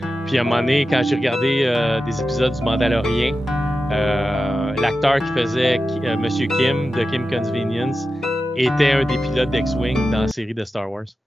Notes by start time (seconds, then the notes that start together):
Already playing: G2
0.02 E3
0.45 G4 E5
0.88 D4 G5
1.32 B4 E6
1.75 C2 D3
2.18 G4 C5
2.61 C4 E5
3.04 A4 D6
3.47 D3
3.91 G4 C5
4.34 C4 E5
4.77 A4 D6
5.20 G2 E3
5.63 G4 E5
6.07 D4 G5
6.50 B4 E6
6.93 E3
7.36 G4 E5
7.79 D4 G5
8.23 B4 E6
8.66 C2 D3
9.09 G4 C5 C6
9.52 C4 E5
9.95 A3 A4 D6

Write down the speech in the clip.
Puis à un moment donné, quand j'ai regardé des épisodes du Mandalorien, l'acteur qui faisait Monsieur Kim de Kim Convenience était un des pilotes d'X-Wing dans la série de Star Wars